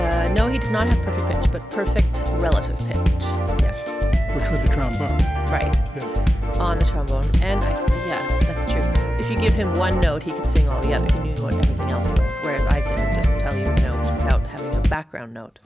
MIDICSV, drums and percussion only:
0, 0, Header, 1, 2, 480
1, 0, Start_track
1, 0, Tempo, 535714
1, 1302, Time_signature, 4, 2, 24, 8
1, 13389, End_track
2, 0, Start_track
2, 0, Title_t, "Drums"
2, 100, Note_on_c, 9, 46, 108
2, 105, Note_on_c, 9, 69, 85
2, 190, Note_off_c, 9, 46, 0
2, 194, Note_off_c, 9, 69, 0
2, 231, Note_on_c, 9, 42, 49
2, 236, Note_on_c, 9, 69, 44
2, 321, Note_off_c, 9, 42, 0
2, 326, Note_off_c, 9, 69, 0
2, 340, Note_on_c, 9, 42, 67
2, 343, Note_on_c, 9, 36, 125
2, 345, Note_on_c, 9, 69, 35
2, 430, Note_off_c, 9, 42, 0
2, 432, Note_off_c, 9, 36, 0
2, 434, Note_off_c, 9, 69, 0
2, 578, Note_on_c, 9, 46, 111
2, 583, Note_on_c, 9, 69, 79
2, 667, Note_off_c, 9, 46, 0
2, 672, Note_off_c, 9, 69, 0
2, 712, Note_on_c, 9, 42, 49
2, 716, Note_on_c, 9, 69, 45
2, 801, Note_off_c, 9, 42, 0
2, 806, Note_off_c, 9, 69, 0
2, 819, Note_on_c, 9, 36, 127
2, 819, Note_on_c, 9, 38, 120
2, 819, Note_on_c, 9, 42, 66
2, 824, Note_on_c, 9, 69, 36
2, 908, Note_off_c, 9, 36, 0
2, 908, Note_off_c, 9, 38, 0
2, 908, Note_off_c, 9, 42, 0
2, 913, Note_off_c, 9, 69, 0
2, 951, Note_on_c, 9, 42, 34
2, 1040, Note_off_c, 9, 42, 0
2, 1060, Note_on_c, 9, 46, 108
2, 1064, Note_on_c, 9, 69, 80
2, 1149, Note_off_c, 9, 46, 0
2, 1154, Note_off_c, 9, 69, 0
2, 1191, Note_on_c, 9, 42, 50
2, 1196, Note_on_c, 9, 69, 46
2, 1281, Note_off_c, 9, 42, 0
2, 1285, Note_off_c, 9, 69, 0
2, 1300, Note_on_c, 9, 36, 112
2, 1301, Note_on_c, 9, 42, 66
2, 1306, Note_on_c, 9, 69, 34
2, 1390, Note_off_c, 9, 36, 0
2, 1391, Note_off_c, 9, 42, 0
2, 1396, Note_off_c, 9, 69, 0
2, 1432, Note_on_c, 9, 42, 35
2, 1522, Note_off_c, 9, 42, 0
2, 1539, Note_on_c, 9, 46, 103
2, 1544, Note_on_c, 9, 69, 84
2, 1629, Note_off_c, 9, 46, 0
2, 1634, Note_off_c, 9, 69, 0
2, 1671, Note_on_c, 9, 42, 55
2, 1676, Note_on_c, 9, 69, 50
2, 1760, Note_off_c, 9, 42, 0
2, 1765, Note_off_c, 9, 69, 0
2, 1782, Note_on_c, 9, 38, 120
2, 1782, Note_on_c, 9, 42, 69
2, 1783, Note_on_c, 9, 36, 110
2, 1787, Note_on_c, 9, 69, 36
2, 1871, Note_off_c, 9, 38, 0
2, 1871, Note_off_c, 9, 42, 0
2, 1873, Note_off_c, 9, 36, 0
2, 1876, Note_off_c, 9, 69, 0
2, 2022, Note_on_c, 9, 46, 98
2, 2027, Note_on_c, 9, 69, 84
2, 2112, Note_off_c, 9, 46, 0
2, 2116, Note_off_c, 9, 69, 0
2, 2154, Note_on_c, 9, 42, 49
2, 2158, Note_on_c, 9, 69, 46
2, 2243, Note_off_c, 9, 42, 0
2, 2248, Note_off_c, 9, 69, 0
2, 2260, Note_on_c, 9, 36, 114
2, 2264, Note_on_c, 9, 42, 68
2, 2269, Note_on_c, 9, 69, 36
2, 2349, Note_off_c, 9, 36, 0
2, 2353, Note_off_c, 9, 42, 0
2, 2358, Note_off_c, 9, 69, 0
2, 2501, Note_on_c, 9, 46, 105
2, 2506, Note_on_c, 9, 69, 87
2, 2591, Note_off_c, 9, 46, 0
2, 2596, Note_off_c, 9, 69, 0
2, 2633, Note_on_c, 9, 38, 37
2, 2633, Note_on_c, 9, 42, 51
2, 2638, Note_on_c, 9, 69, 46
2, 2722, Note_off_c, 9, 38, 0
2, 2723, Note_off_c, 9, 42, 0
2, 2728, Note_off_c, 9, 69, 0
2, 2742, Note_on_c, 9, 38, 115
2, 2743, Note_on_c, 9, 42, 66
2, 2745, Note_on_c, 9, 36, 127
2, 2747, Note_on_c, 9, 69, 37
2, 2832, Note_off_c, 9, 38, 0
2, 2832, Note_off_c, 9, 42, 0
2, 2834, Note_off_c, 9, 36, 0
2, 2837, Note_off_c, 9, 69, 0
2, 2873, Note_on_c, 9, 42, 36
2, 2963, Note_off_c, 9, 42, 0
2, 2980, Note_on_c, 9, 46, 99
2, 2985, Note_on_c, 9, 69, 78
2, 3070, Note_off_c, 9, 46, 0
2, 3075, Note_off_c, 9, 69, 0
2, 3113, Note_on_c, 9, 46, 58
2, 3118, Note_on_c, 9, 69, 47
2, 3203, Note_off_c, 9, 46, 0
2, 3208, Note_off_c, 9, 69, 0
2, 3217, Note_on_c, 9, 36, 107
2, 3222, Note_on_c, 9, 42, 68
2, 3227, Note_on_c, 9, 69, 35
2, 3307, Note_off_c, 9, 36, 0
2, 3311, Note_off_c, 9, 42, 0
2, 3316, Note_off_c, 9, 69, 0
2, 3461, Note_on_c, 9, 46, 104
2, 3466, Note_on_c, 9, 69, 89
2, 3551, Note_off_c, 9, 46, 0
2, 3556, Note_off_c, 9, 69, 0
2, 3593, Note_on_c, 9, 42, 54
2, 3598, Note_on_c, 9, 69, 46
2, 3683, Note_off_c, 9, 42, 0
2, 3687, Note_off_c, 9, 69, 0
2, 3702, Note_on_c, 9, 38, 118
2, 3702, Note_on_c, 9, 42, 70
2, 3703, Note_on_c, 9, 36, 124
2, 3707, Note_on_c, 9, 69, 36
2, 3792, Note_off_c, 9, 38, 0
2, 3792, Note_off_c, 9, 42, 0
2, 3793, Note_off_c, 9, 36, 0
2, 3797, Note_off_c, 9, 69, 0
2, 3940, Note_on_c, 9, 46, 97
2, 3945, Note_on_c, 9, 69, 85
2, 4030, Note_off_c, 9, 46, 0
2, 4035, Note_off_c, 9, 69, 0
2, 4070, Note_on_c, 9, 42, 52
2, 4074, Note_on_c, 9, 69, 47
2, 4159, Note_off_c, 9, 42, 0
2, 4164, Note_off_c, 9, 69, 0
2, 4178, Note_on_c, 9, 36, 127
2, 4180, Note_on_c, 9, 42, 72
2, 4185, Note_on_c, 9, 69, 37
2, 4267, Note_off_c, 9, 36, 0
2, 4270, Note_off_c, 9, 42, 0
2, 4275, Note_off_c, 9, 69, 0
2, 4419, Note_on_c, 9, 46, 108
2, 4424, Note_on_c, 9, 69, 85
2, 4509, Note_off_c, 9, 46, 0
2, 4514, Note_off_c, 9, 69, 0
2, 4551, Note_on_c, 9, 42, 55
2, 4556, Note_on_c, 9, 69, 48
2, 4641, Note_off_c, 9, 42, 0
2, 4645, Note_off_c, 9, 69, 0
2, 4653, Note_on_c, 9, 36, 111
2, 4662, Note_on_c, 9, 38, 123
2, 4662, Note_on_c, 9, 42, 72
2, 4667, Note_on_c, 9, 69, 38
2, 4743, Note_off_c, 9, 36, 0
2, 4751, Note_off_c, 9, 38, 0
2, 4752, Note_off_c, 9, 42, 0
2, 4756, Note_off_c, 9, 69, 0
2, 4792, Note_on_c, 9, 42, 37
2, 4882, Note_off_c, 9, 42, 0
2, 4900, Note_on_c, 9, 46, 105
2, 4905, Note_on_c, 9, 69, 83
2, 4990, Note_off_c, 9, 46, 0
2, 4995, Note_off_c, 9, 69, 0
2, 5032, Note_on_c, 9, 42, 55
2, 5037, Note_on_c, 9, 69, 46
2, 5122, Note_off_c, 9, 42, 0
2, 5127, Note_off_c, 9, 69, 0
2, 5138, Note_on_c, 9, 36, 114
2, 5140, Note_on_c, 9, 42, 73
2, 5145, Note_on_c, 9, 69, 36
2, 5228, Note_off_c, 9, 36, 0
2, 5230, Note_off_c, 9, 42, 0
2, 5235, Note_off_c, 9, 69, 0
2, 5271, Note_on_c, 9, 42, 36
2, 5361, Note_off_c, 9, 42, 0
2, 5379, Note_on_c, 9, 46, 105
2, 5384, Note_on_c, 9, 69, 84
2, 5468, Note_off_c, 9, 46, 0
2, 5473, Note_off_c, 9, 69, 0
2, 5509, Note_on_c, 9, 42, 57
2, 5514, Note_on_c, 9, 69, 48
2, 5598, Note_off_c, 9, 42, 0
2, 5603, Note_off_c, 9, 69, 0
2, 5616, Note_on_c, 9, 36, 111
2, 5619, Note_on_c, 9, 38, 124
2, 5620, Note_on_c, 9, 42, 73
2, 5624, Note_on_c, 9, 69, 34
2, 5706, Note_off_c, 9, 36, 0
2, 5709, Note_off_c, 9, 38, 0
2, 5709, Note_off_c, 9, 42, 0
2, 5714, Note_off_c, 9, 69, 0
2, 5750, Note_on_c, 9, 42, 39
2, 5839, Note_off_c, 9, 42, 0
2, 5859, Note_on_c, 9, 46, 99
2, 5863, Note_on_c, 9, 69, 82
2, 5948, Note_off_c, 9, 46, 0
2, 5953, Note_off_c, 9, 69, 0
2, 5991, Note_on_c, 9, 42, 52
2, 5996, Note_on_c, 9, 69, 44
2, 6080, Note_off_c, 9, 42, 0
2, 6085, Note_off_c, 9, 69, 0
2, 6100, Note_on_c, 9, 36, 110
2, 6101, Note_on_c, 9, 42, 72
2, 6106, Note_on_c, 9, 69, 37
2, 6189, Note_off_c, 9, 36, 0
2, 6191, Note_off_c, 9, 42, 0
2, 6196, Note_off_c, 9, 69, 0
2, 6341, Note_on_c, 9, 46, 108
2, 6346, Note_on_c, 9, 69, 84
2, 6431, Note_off_c, 9, 46, 0
2, 6435, Note_off_c, 9, 69, 0
2, 6474, Note_on_c, 9, 38, 38
2, 6474, Note_on_c, 9, 42, 55
2, 6479, Note_on_c, 9, 69, 45
2, 6564, Note_off_c, 9, 38, 0
2, 6564, Note_off_c, 9, 42, 0
2, 6569, Note_off_c, 9, 69, 0
2, 6576, Note_on_c, 9, 36, 111
2, 6582, Note_on_c, 9, 38, 125
2, 6582, Note_on_c, 9, 42, 68
2, 6587, Note_on_c, 9, 69, 34
2, 6666, Note_off_c, 9, 36, 0
2, 6672, Note_off_c, 9, 38, 0
2, 6672, Note_off_c, 9, 42, 0
2, 6677, Note_off_c, 9, 69, 0
2, 6713, Note_on_c, 9, 42, 40
2, 6803, Note_off_c, 9, 42, 0
2, 6822, Note_on_c, 9, 46, 106
2, 6826, Note_on_c, 9, 69, 82
2, 6911, Note_off_c, 9, 46, 0
2, 6916, Note_off_c, 9, 69, 0
2, 6951, Note_on_c, 9, 46, 61
2, 6956, Note_on_c, 9, 69, 45
2, 7041, Note_off_c, 9, 46, 0
2, 7045, Note_off_c, 9, 69, 0
2, 7059, Note_on_c, 9, 42, 67
2, 7059, Note_on_c, 9, 49, 76
2, 7060, Note_on_c, 9, 36, 118
2, 7064, Note_on_c, 9, 69, 36
2, 7149, Note_off_c, 9, 36, 0
2, 7149, Note_off_c, 9, 42, 0
2, 7149, Note_off_c, 9, 49, 0
2, 7154, Note_off_c, 9, 69, 0
2, 7299, Note_on_c, 9, 46, 114
2, 7303, Note_on_c, 9, 69, 84
2, 7388, Note_off_c, 9, 46, 0
2, 7393, Note_off_c, 9, 69, 0
2, 7431, Note_on_c, 9, 42, 57
2, 7436, Note_on_c, 9, 69, 44
2, 7521, Note_off_c, 9, 42, 0
2, 7525, Note_off_c, 9, 69, 0
2, 7538, Note_on_c, 9, 36, 122
2, 7538, Note_on_c, 9, 38, 127
2, 7538, Note_on_c, 9, 42, 74
2, 7543, Note_on_c, 9, 69, 34
2, 7628, Note_off_c, 9, 36, 0
2, 7628, Note_off_c, 9, 38, 0
2, 7628, Note_off_c, 9, 42, 0
2, 7633, Note_off_c, 9, 69, 0
2, 7774, Note_on_c, 9, 63, 91
2, 7780, Note_on_c, 9, 46, 109
2, 7785, Note_on_c, 9, 69, 80
2, 7863, Note_off_c, 9, 63, 0
2, 7870, Note_off_c, 9, 46, 0
2, 7875, Note_off_c, 9, 69, 0
2, 7910, Note_on_c, 9, 64, 90
2, 7911, Note_on_c, 9, 42, 54
2, 7916, Note_on_c, 9, 69, 45
2, 7999, Note_off_c, 9, 64, 0
2, 8001, Note_off_c, 9, 42, 0
2, 8006, Note_off_c, 9, 69, 0
2, 8021, Note_on_c, 9, 42, 72
2, 8023, Note_on_c, 9, 36, 123
2, 8025, Note_on_c, 9, 69, 36
2, 8110, Note_off_c, 9, 42, 0
2, 8112, Note_off_c, 9, 36, 0
2, 8115, Note_off_c, 9, 69, 0
2, 8261, Note_on_c, 9, 46, 113
2, 8265, Note_on_c, 9, 69, 83
2, 8350, Note_off_c, 9, 46, 0
2, 8355, Note_off_c, 9, 69, 0
2, 8388, Note_on_c, 9, 63, 91
2, 8392, Note_on_c, 9, 42, 55
2, 8397, Note_on_c, 9, 69, 47
2, 8478, Note_off_c, 9, 63, 0
2, 8481, Note_off_c, 9, 42, 0
2, 8486, Note_off_c, 9, 69, 0
2, 8496, Note_on_c, 9, 36, 126
2, 8500, Note_on_c, 9, 38, 124
2, 8500, Note_on_c, 9, 42, 71
2, 8505, Note_on_c, 9, 69, 36
2, 8586, Note_off_c, 9, 36, 0
2, 8590, Note_off_c, 9, 38, 0
2, 8590, Note_off_c, 9, 42, 0
2, 8595, Note_off_c, 9, 69, 0
2, 8631, Note_on_c, 9, 42, 37
2, 8635, Note_on_c, 9, 63, 59
2, 8720, Note_off_c, 9, 42, 0
2, 8724, Note_off_c, 9, 63, 0
2, 8735, Note_on_c, 9, 63, 85
2, 8739, Note_on_c, 9, 46, 105
2, 8743, Note_on_c, 9, 69, 78
2, 8825, Note_off_c, 9, 63, 0
2, 8828, Note_off_c, 9, 46, 0
2, 8833, Note_off_c, 9, 69, 0
2, 8872, Note_on_c, 9, 42, 55
2, 8876, Note_on_c, 9, 69, 43
2, 8961, Note_off_c, 9, 42, 0
2, 8966, Note_off_c, 9, 69, 0
2, 8979, Note_on_c, 9, 42, 66
2, 8984, Note_on_c, 9, 36, 120
2, 8984, Note_on_c, 9, 69, 34
2, 9069, Note_off_c, 9, 42, 0
2, 9074, Note_off_c, 9, 36, 0
2, 9074, Note_off_c, 9, 69, 0
2, 9110, Note_on_c, 9, 42, 36
2, 9200, Note_off_c, 9, 42, 0
2, 9217, Note_on_c, 9, 46, 110
2, 9221, Note_on_c, 9, 69, 75
2, 9306, Note_off_c, 9, 46, 0
2, 9311, Note_off_c, 9, 69, 0
2, 9351, Note_on_c, 9, 42, 54
2, 9356, Note_on_c, 9, 69, 43
2, 9441, Note_off_c, 9, 42, 0
2, 9445, Note_off_c, 9, 69, 0
2, 9458, Note_on_c, 9, 38, 124
2, 9458, Note_on_c, 9, 42, 65
2, 9463, Note_on_c, 9, 69, 34
2, 9467, Note_on_c, 9, 36, 122
2, 9547, Note_off_c, 9, 38, 0
2, 9547, Note_off_c, 9, 42, 0
2, 9552, Note_off_c, 9, 69, 0
2, 9557, Note_off_c, 9, 36, 0
2, 9701, Note_on_c, 9, 46, 108
2, 9706, Note_on_c, 9, 69, 78
2, 9712, Note_on_c, 9, 63, 99
2, 9791, Note_off_c, 9, 46, 0
2, 9795, Note_off_c, 9, 69, 0
2, 9802, Note_off_c, 9, 63, 0
2, 9831, Note_on_c, 9, 42, 53
2, 9834, Note_on_c, 9, 64, 91
2, 9836, Note_on_c, 9, 69, 41
2, 9920, Note_off_c, 9, 42, 0
2, 9923, Note_off_c, 9, 64, 0
2, 9925, Note_off_c, 9, 69, 0
2, 9939, Note_on_c, 9, 36, 117
2, 9943, Note_on_c, 9, 42, 67
2, 9948, Note_on_c, 9, 69, 35
2, 10028, Note_off_c, 9, 36, 0
2, 10032, Note_off_c, 9, 42, 0
2, 10037, Note_off_c, 9, 69, 0
2, 10182, Note_on_c, 9, 46, 122
2, 10187, Note_on_c, 9, 69, 83
2, 10272, Note_off_c, 9, 46, 0
2, 10277, Note_off_c, 9, 69, 0
2, 10304, Note_on_c, 9, 63, 104
2, 10314, Note_on_c, 9, 38, 39
2, 10314, Note_on_c, 9, 42, 54
2, 10319, Note_on_c, 9, 69, 43
2, 10394, Note_off_c, 9, 63, 0
2, 10404, Note_off_c, 9, 38, 0
2, 10404, Note_off_c, 9, 42, 0
2, 10409, Note_off_c, 9, 69, 0
2, 10421, Note_on_c, 9, 38, 123
2, 10421, Note_on_c, 9, 42, 71
2, 10423, Note_on_c, 9, 36, 127
2, 10426, Note_on_c, 9, 69, 34
2, 10511, Note_off_c, 9, 38, 0
2, 10511, Note_off_c, 9, 42, 0
2, 10512, Note_off_c, 9, 36, 0
2, 10516, Note_off_c, 9, 69, 0
2, 10552, Note_on_c, 9, 42, 40
2, 10552, Note_on_c, 9, 64, 90
2, 10554, Note_on_c, 9, 63, 65
2, 10642, Note_off_c, 9, 42, 0
2, 10642, Note_off_c, 9, 64, 0
2, 10643, Note_off_c, 9, 63, 0
2, 10661, Note_on_c, 9, 46, 117
2, 10663, Note_on_c, 9, 63, 98
2, 10666, Note_on_c, 9, 69, 74
2, 10751, Note_off_c, 9, 46, 0
2, 10753, Note_off_c, 9, 63, 0
2, 10756, Note_off_c, 9, 69, 0
2, 10789, Note_on_c, 9, 64, 82
2, 10793, Note_on_c, 9, 46, 63
2, 10798, Note_on_c, 9, 69, 40
2, 10879, Note_off_c, 9, 64, 0
2, 10882, Note_off_c, 9, 46, 0
2, 10887, Note_off_c, 9, 69, 0
2, 10900, Note_on_c, 9, 36, 115
2, 10900, Note_on_c, 9, 42, 68
2, 10905, Note_on_c, 9, 69, 34
2, 10989, Note_off_c, 9, 36, 0
2, 10990, Note_off_c, 9, 42, 0
2, 10994, Note_off_c, 9, 69, 0
2, 11142, Note_on_c, 9, 46, 115
2, 11147, Note_on_c, 9, 69, 79
2, 11232, Note_off_c, 9, 46, 0
2, 11236, Note_off_c, 9, 69, 0
2, 11276, Note_on_c, 9, 42, 52
2, 11281, Note_on_c, 9, 69, 43
2, 11365, Note_off_c, 9, 42, 0
2, 11370, Note_off_c, 9, 69, 0
2, 11385, Note_on_c, 9, 38, 127
2, 11385, Note_on_c, 9, 42, 68
2, 11386, Note_on_c, 9, 36, 118
2, 11390, Note_on_c, 9, 69, 31
2, 11475, Note_off_c, 9, 38, 0
2, 11475, Note_off_c, 9, 42, 0
2, 11476, Note_off_c, 9, 36, 0
2, 11480, Note_off_c, 9, 69, 0
2, 11617, Note_on_c, 9, 63, 100
2, 11624, Note_on_c, 9, 46, 112
2, 11629, Note_on_c, 9, 69, 74
2, 11706, Note_off_c, 9, 63, 0
2, 11713, Note_off_c, 9, 46, 0
2, 11718, Note_off_c, 9, 69, 0
2, 11753, Note_on_c, 9, 42, 50
2, 11756, Note_on_c, 9, 64, 102
2, 11758, Note_on_c, 9, 69, 39
2, 11843, Note_off_c, 9, 42, 0
2, 11846, Note_off_c, 9, 64, 0
2, 11848, Note_off_c, 9, 69, 0
2, 11863, Note_on_c, 9, 42, 66
2, 11864, Note_on_c, 9, 36, 113
2, 11868, Note_on_c, 9, 69, 35
2, 11953, Note_off_c, 9, 42, 0
2, 11954, Note_off_c, 9, 36, 0
2, 11958, Note_off_c, 9, 69, 0
2, 12104, Note_on_c, 9, 46, 121
2, 12108, Note_on_c, 9, 69, 78
2, 12193, Note_off_c, 9, 46, 0
2, 12198, Note_off_c, 9, 69, 0
2, 12235, Note_on_c, 9, 42, 52
2, 12236, Note_on_c, 9, 63, 91
2, 12239, Note_on_c, 9, 69, 43
2, 12324, Note_off_c, 9, 42, 0
2, 12326, Note_off_c, 9, 63, 0
2, 12329, Note_off_c, 9, 69, 0
2, 12341, Note_on_c, 9, 36, 126
2, 12345, Note_on_c, 9, 38, 127
2, 12345, Note_on_c, 9, 42, 67
2, 12350, Note_on_c, 9, 69, 33
2, 12431, Note_off_c, 9, 36, 0
2, 12435, Note_off_c, 9, 38, 0
2, 12435, Note_off_c, 9, 42, 0
2, 12440, Note_off_c, 9, 69, 0
2, 12471, Note_on_c, 9, 63, 58
2, 12477, Note_on_c, 9, 42, 37
2, 12560, Note_off_c, 9, 63, 0
2, 12566, Note_off_c, 9, 42, 0
2, 12581, Note_on_c, 9, 63, 89
2, 12585, Note_on_c, 9, 46, 112
2, 12590, Note_on_c, 9, 69, 77
2, 12670, Note_off_c, 9, 63, 0
2, 12675, Note_off_c, 9, 46, 0
2, 12680, Note_off_c, 9, 69, 0
2, 12718, Note_on_c, 9, 42, 49
2, 12722, Note_on_c, 9, 69, 40
2, 12807, Note_off_c, 9, 42, 0
2, 12812, Note_off_c, 9, 69, 0
2, 12816, Note_on_c, 9, 36, 127
2, 12824, Note_on_c, 9, 42, 66
2, 12829, Note_on_c, 9, 69, 34
2, 12906, Note_off_c, 9, 36, 0
2, 12914, Note_off_c, 9, 42, 0
2, 12918, Note_off_c, 9, 69, 0
2, 12955, Note_on_c, 9, 42, 34
2, 13044, Note_off_c, 9, 42, 0
2, 13060, Note_on_c, 9, 46, 114
2, 13064, Note_on_c, 9, 69, 79
2, 13149, Note_off_c, 9, 46, 0
2, 13154, Note_off_c, 9, 69, 0
2, 13193, Note_on_c, 9, 42, 53
2, 13198, Note_on_c, 9, 69, 47
2, 13283, Note_off_c, 9, 42, 0
2, 13288, Note_off_c, 9, 69, 0
2, 13301, Note_on_c, 9, 38, 127
2, 13301, Note_on_c, 9, 42, 64
2, 13306, Note_on_c, 9, 69, 34
2, 13310, Note_on_c, 9, 36, 126
2, 13389, Note_off_c, 9, 36, 0
2, 13389, Note_off_c, 9, 38, 0
2, 13389, Note_off_c, 9, 42, 0
2, 13389, Note_off_c, 9, 69, 0
2, 13389, End_track
0, 0, End_of_file